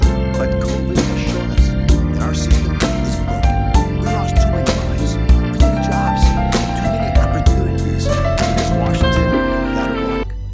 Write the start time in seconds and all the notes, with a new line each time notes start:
Already playing: F4
0.02 C2 F3 A3 C4 F4 A4 C5, kick, closed hi-hat
0.34 C5, closed hi-hat
0.64 snare, closed hi-hat
0.94 C2 F3 A#3 D4 F4 C5 D5, snare, closed hi-hat
1.26 A#1, snare, closed hi-hat
1.58 C2, kick, closed hi-hat
1.88 D#2 D#3 F3 G3 D4 F4 C5, kick, closed hi-hat
1.95 D5
2.20 closed hi-hat
2.50 kick, snare, closed hi-hat
2.80 C2 F3 A#3 C4 D4 F4 C5 E5, snare, clap, closed hi-hat
3.12 F1, closed hi-hat
3.28 F5
3.43 G1 G5, kick, closed hi-hat
3.74 F1 G3 A3 D4 F4 A4 A5, kick, closed hi-hat
4.06 F5, closed hi-hat
4.35 E5, kick, closed hi-hat
4.53 C5
4.66 E1, snare, clap, closed hi-hat
4.98 A1 G3 A3 D4, closed hi-hat
5.29 A#1, kick, closed hi-hat
5.60 C2 E3 A#3 C4 D4 A#4 E5, kick, closed hi-hat
5.77 G5
5.91 G5, closed hi-hat
6.07 A5
6.22 G5, kick, snare, closed hi-hat
6.37 F5
6.52 A#1, snare, clap, closed hi-hat
6.69 G5
6.84 F1 E5, closed hi-hat
7.00 F5
7.15 G1 D5, kick, closed hi-hat
7.31 F5
7.46 F1 E3 G3 A3 C4 E4 A4, kick, closed hi-hat
7.78 closed hi-hat
8.05 C#5 D5, closed hi-hat
8.11 snare
8.24 E5
8.39 E1 E3 G3 A3 F5, snare, clap
8.56 snare
8.70 A1 C5
8.86 mid tom
9.00 A#1 E4 G4 C5, floor tom
9.16 floor tom
9.30 C3 E3 A#3 C4 D4 E4 G4
9.63 A#4
9.94 D4 E4 A4